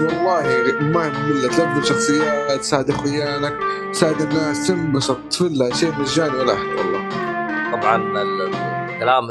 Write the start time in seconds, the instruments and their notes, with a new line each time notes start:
Already playing: double bass D2, clarinet A#4
0.08 upright bass D2, cello section F3, clarinet F4, oud F4, riq, darbuka dum
0.12 double bass D2
0.43 cello section A#3, clarinet A#4, oud A#4, riq, darbuka ka
0.78 cello section A3, clarinet A4, oud A4
0.87 clarinet A#4
0.92 cello section A3, clarinet A4, oud A4
1.14 riq, darbuka tek
1.32 riq, darbuka ka
1.48 upright bass D2, cello section F3, clarinet F4, oud F4, riq, darbuka dum
1.83 cello section A#3, clarinet A#4, oud A#4, darbuka ka
2.17 cello section A3, clarinet A4, oud A4, riq, darbuka tek
2.55 riq, darbuka ka
2.73 darbuka ka
2.88 upright bass C2, cello section D3, clarinet D4, oud D4, riq, darbuka dum
3.24 clarinet A4, oud A4, riq, darbuka ka
3.43 riq, darbuka ka
3.58 cello section G3, clarinet G4, oud G4
3.96 upright bass D2, riq
4.09 oud C4, clarinet D4
4.13 cello section D3, oud D4, riq, darbuka ka
4.30 upright bass A1, riq, darbuka dum
4.66 riq
5.01 oud D#4, riq, darbuka tek
5.37 riq, darbuka ka
5.54 riq
5.71 upright bass D2, double bass D2, cello section D3, oud D4, clarinet D4, riq, darbuka dum
5.78 clarinet D#4
5.85 cello section D3, oud D4, clarinet D4
5.93 oud D4
5.99 oud D4
6.06 cello section A3, oud D4, clarinet A4, riq, darbuka ka
6.14 oud D4
6.22 oud D4
6.29 oud D4
6.40 cello section G3, oud G4, clarinet G4
6.47 oud G4
6.56 oud G4
6.64 oud G4
6.71 oud G4
6.77 oud G4, riq, darbuka tek
6.94 oud G4, riq, darbuka ka
7.10 upright bass D2, cello section F3, clarinet F4, oud F4, riq, darbuka dum
7.21 oud G4
7.27 oud F4
7.48 cello section D#3, clarinet D#4, oud D#4, darbuka ka
7.53 oud D4 D#4
7.65 cello section F3, oud F4, clarinet F4
7.82 cello section G3, clarinet G4, oud G4, riq, darbuka tek
8.17 riq
8.35 darbuka ka
8.46 oud G4
8.52 upright bass C2, cello section F3, oud F4, clarinet F4, riq, darbuka dum
8.88 clarinet C5, riq, darbuka ka